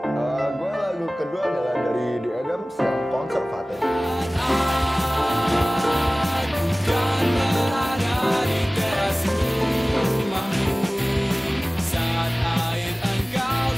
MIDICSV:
0, 0, Header, 1, 2, 480
1, 0, Start_track
1, 0, Tempo, 683371
1, 25, Time_signature, 4, 2, 24, 8
1, 7660, End_track
2, 0, Start_track
2, 0, Title_t, "Grand piano"
2, 0, Program_c, 0, 0
2, 0, Control_c, 0, 64, 127
2, 0, Note_on_c, 0, 69, 46
2, 23, Note_on_c, 0, 38, 51
2, 23, Note_on_c, 0, 72, 64
2, 24, Note_on_c, 0, 57, 54
2, 24, Note_on_c, 0, 62, 47
2, 25, Note_on_c, 0, 65, 49
2, 27, Note_on_c, 0, 50, 49
2, 35, Control_c, 0, 64, 0
2, 161, Control_c, 0, 64, 127
2, 269, Note_on_c, 0, 76, 81
2, 495, Note_off_c, 0, 76, 0
2, 515, Note_on_c, 0, 74, 70
2, 736, Note_off_c, 0, 69, 0
2, 749, Note_off_c, 0, 72, 0
2, 759, Note_on_c, 0, 72, 74
2, 764, Note_off_c, 0, 74, 0
2, 927, Note_off_c, 0, 57, 0
2, 927, Note_off_c, 0, 62, 0
2, 928, Note_off_c, 0, 65, 0
2, 1003, Note_on_c, 0, 74, 80
2, 1006, Note_off_c, 0, 72, 0
2, 1016, Note_on_c, 0, 65, 64
2, 1016, Note_on_c, 0, 69, 59
2, 1221, Note_off_c, 0, 65, 0
2, 1230, Note_on_c, 0, 62, 53
2, 1230, Note_on_c, 0, 72, 70
2, 1232, Note_on_c, 0, 65, 53
2, 1233, Note_on_c, 0, 57, 51
2, 1242, Note_off_c, 0, 69, 0
2, 1248, Note_off_c, 0, 74, 0
2, 1252, Note_on_c, 0, 69, 53
2, 1706, Note_off_c, 0, 69, 0
2, 1716, Note_on_c, 0, 69, 66
2, 1904, Note_off_c, 0, 62, 0
2, 1905, Note_off_c, 0, 65, 0
2, 1905, Note_off_c, 0, 72, 0
2, 1906, Note_off_c, 0, 57, 0
2, 1931, Note_off_c, 0, 38, 0
2, 1933, Note_off_c, 0, 50, 0
2, 1958, Note_on_c, 0, 48, 55
2, 1958, Note_on_c, 0, 65, 51
2, 1959, Note_on_c, 0, 36, 51
2, 1961, Note_on_c, 0, 55, 59
2, 1961, Note_on_c, 0, 60, 57
2, 1961, Note_on_c, 0, 72, 66
2, 1965, Note_off_c, 0, 69, 0
2, 1965, Note_on_c, 0, 67, 77
2, 1968, Control_c, 0, 64, 0
2, 2083, Control_c, 0, 64, 127
2, 2317, Note_on_c, 0, 70, 68
2, 2320, Note_off_c, 0, 65, 0
2, 2321, Note_off_c, 0, 67, 0
2, 2331, Note_on_c, 0, 65, 49
2, 2332, Note_on_c, 0, 67, 54
2, 2681, Note_on_c, 0, 69, 101
2, 2683, Note_off_c, 0, 65, 0
2, 2684, Note_off_c, 0, 60, 0
2, 2685, Note_off_c, 0, 70, 0
2, 2694, Note_on_c, 0, 65, 57
2, 2695, Note_on_c, 0, 60, 62
2, 2845, Note_off_c, 0, 55, 0
2, 2845, Note_off_c, 0, 72, 0
2, 3139, Note_off_c, 0, 60, 0
2, 3142, Note_off_c, 0, 65, 0
2, 3145, Note_off_c, 0, 67, 0
2, 3150, Note_on_c, 0, 60, 60
2, 3152, Note_on_c, 0, 55, 65
2, 3152, Note_on_c, 0, 65, 53
2, 3153, Note_on_c, 0, 72, 67
2, 3156, Note_on_c, 0, 67, 77
2, 3170, Note_off_c, 0, 69, 0
2, 3603, Note_off_c, 0, 67, 0
2, 3635, Note_off_c, 0, 65, 0
2, 3635, Note_on_c, 0, 69, 71
2, 3645, Note_on_c, 0, 62, 49
2, 3645, Note_on_c, 0, 65, 55
2, 3816, Note_off_c, 0, 60, 0
2, 3817, Note_off_c, 0, 55, 0
2, 3818, Note_off_c, 0, 72, 0
2, 3840, Note_off_c, 0, 48, 0
2, 3841, Note_off_c, 0, 36, 0
2, 3862, Note_off_c, 0, 65, 0
2, 3864, Note_off_c, 0, 62, 0
2, 3872, Note_on_c, 0, 46, 58
2, 3872, Note_on_c, 0, 53, 59
2, 3873, Note_on_c, 0, 65, 69
2, 3874, Note_on_c, 0, 58, 60
2, 3875, Note_on_c, 0, 34, 54
2, 3875, Note_on_c, 0, 62, 54
2, 3876, Control_c, 0, 64, 0
2, 4013, Control_c, 0, 64, 127
2, 4082, Note_off_c, 0, 69, 0
2, 4102, Note_on_c, 0, 70, 82
2, 4103, Note_off_c, 0, 65, 0
2, 4105, Note_off_c, 0, 62, 0
2, 4114, Note_on_c, 0, 65, 51
2, 4115, Note_on_c, 0, 62, 58
2, 4584, Note_on_c, 0, 74, 74
2, 4596, Note_off_c, 0, 70, 0
2, 4756, Note_off_c, 0, 53, 0
2, 4757, Note_off_c, 0, 58, 0
2, 4826, Note_off_c, 0, 62, 0
2, 4828, Note_off_c, 0, 65, 0
2, 4828, Note_on_c, 0, 70, 81
2, 4830, Note_off_c, 0, 74, 0
2, 4837, Note_on_c, 0, 62, 53
2, 4838, Note_on_c, 0, 65, 55
2, 5055, Note_off_c, 0, 62, 0
2, 5057, Note_off_c, 0, 65, 0
2, 5062, Note_on_c, 0, 53, 61
2, 5065, Note_on_c, 0, 58, 57
2, 5066, Note_on_c, 0, 62, 54
2, 5067, Note_on_c, 0, 65, 66
2, 5067, Note_on_c, 0, 69, 63
2, 5071, Note_off_c, 0, 70, 0
2, 5301, Note_off_c, 0, 62, 0
2, 5302, Note_off_c, 0, 65, 0
2, 5305, Note_on_c, 0, 70, 70
2, 5310, Note_off_c, 0, 69, 0
2, 5312, Note_on_c, 0, 62, 50
2, 5313, Note_on_c, 0, 65, 51
2, 5726, Note_off_c, 0, 53, 0
2, 5728, Note_off_c, 0, 58, 0
2, 5751, Note_off_c, 0, 46, 0
2, 5752, Note_off_c, 0, 34, 0
2, 5755, Note_off_c, 0, 62, 0
2, 5756, Note_off_c, 0, 65, 0
2, 5774, Note_on_c, 0, 36, 50
2, 5775, Note_on_c, 0, 55, 56
2, 5775, Note_on_c, 0, 64, 55
2, 5776, Note_on_c, 0, 60, 53
2, 5776, Note_on_c, 0, 72, 67
2, 5778, Note_on_c, 0, 48, 50
2, 5786, Control_c, 0, 64, 0
2, 5789, Note_off_c, 0, 64, 0
2, 5795, Note_off_c, 0, 70, 0
2, 5799, Note_on_c, 0, 67, 54
2, 5800, Note_on_c, 0, 64, 57
2, 5924, Control_c, 0, 64, 127
2, 6267, Note_on_c, 0, 74, 79
2, 6507, Note_off_c, 0, 72, 0
2, 6509, Note_off_c, 0, 74, 0
2, 6518, Note_on_c, 0, 72, 74
2, 6667, Note_off_c, 0, 55, 0
2, 6668, Note_off_c, 0, 60, 0
2, 6721, Note_off_c, 0, 64, 0
2, 6721, Note_off_c, 0, 67, 0
2, 6750, Note_on_c, 0, 69, 70
2, 6754, Note_on_c, 0, 60, 52
2, 6754, Note_on_c, 0, 64, 49
2, 6755, Note_off_c, 0, 72, 0
2, 6971, Note_off_c, 0, 60, 0
2, 6972, Note_off_c, 0, 64, 0
2, 6979, Note_on_c, 0, 55, 56
2, 6982, Note_on_c, 0, 60, 50
2, 6982, Note_on_c, 0, 72, 60
2, 6983, Note_on_c, 0, 64, 54
2, 6993, Note_off_c, 0, 69, 0
2, 7000, Note_on_c, 0, 70, 64
2, 7004, Note_on_c, 0, 67, 50
2, 7477, Note_off_c, 0, 60, 0
2, 7481, Note_on_c, 0, 69, 59
2, 7487, Note_on_c, 0, 65, 45
2, 7488, Note_on_c, 0, 60, 50
2, 7490, Note_off_c, 0, 70, 0
2, 7655, Note_off_c, 0, 55, 0
2, 7657, Note_off_c, 0, 64, 0
2, 7657, Note_off_c, 0, 72, 0
2, 7660, Note_off_c, 0, 36, 0
2, 7660, Note_off_c, 0, 48, 0
2, 7660, Note_off_c, 0, 60, 0
2, 7660, Note_off_c, 0, 65, 0
2, 7660, Note_off_c, 0, 67, 0
2, 7660, Note_off_c, 0, 69, 0
2, 7660, End_track
0, 0, End_of_file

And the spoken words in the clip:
Eh, gue lagu kedua adalah dari The Adams yang konservatif. Aku